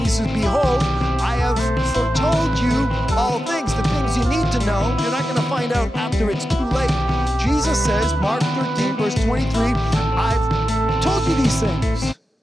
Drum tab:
HH |x-x-x-x-x-x-x-x-|x-x-x-x-x-o-x-x-|x-x-x-x-x-x-x-x-|x-x-x-x-x-o-x-x-|
SD |-o-ooo---o-ooooo|-o-oo--o-ooooo-o|-o-ooo---o-ooooo|-o-oo--o-ooooo-o|
BD |o-o----o--------|o-----o-------o-|o-o----o--------|o-----o-------o-|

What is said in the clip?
He says, Behold, I have foretold you all things, the things you need to know. You're not going to find out after it's too late. Jesus says, Mark 13, verse 23, I've told you these things